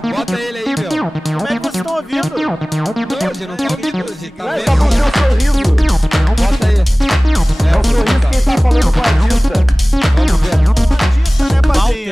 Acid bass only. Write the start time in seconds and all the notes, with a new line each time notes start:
0.04 A#3
0.17 C#4
0.28 F#3
0.66 C#4
0.77 D#3
0.91 D#4
1.01 D#3
1.15 D#3
1.25 D#3
1.39 A#3
1.50 A#3
1.64 C#4
1.74 F#3
2.13 C#4
2.23 D#3
2.37 D#4
2.47 D#3
2.61 D#3
2.72 D#3
2.86 A#3
2.96 A#3
3.10 C#4
3.21 F#3
3.59 C#4
3.69 D#3
3.83 D#4
3.94 F#3
4.67 D#3
4.81 A#3
4.91 A#3
5.05 C#4
5.16 F#3
5.54 C#4
5.64 D#3
5.78 D#4
5.89 D#3
6.03 D#3
6.13 D#3
6.27 A#3
6.38 A#3
6.51 C#4
6.62 F#3
7.00 C#4
7.11 D#3
7.25 D#4
7.35 D#3
7.49 D#3
7.60 D#3
7.73 A#3
7.84 A#3
7.98 C#4
8.08 F#3
8.47 C#4
8.57 D#3
8.71 D#4
8.82 D#3
8.95 D#3
9.06 D#3
9.20 A#3
9.30 A#3
9.44 C#4
9.55 F#3
9.93 C#4
10.04 D#3
10.17 D#4
10.28 D#3
10.42 D#3
10.52 D#3
10.66 A#3
10.77 A#3
10.91 C#4
11.01 F#3
11.39 C#4
11.50 D#3
11.64 D#4
11.74 D#4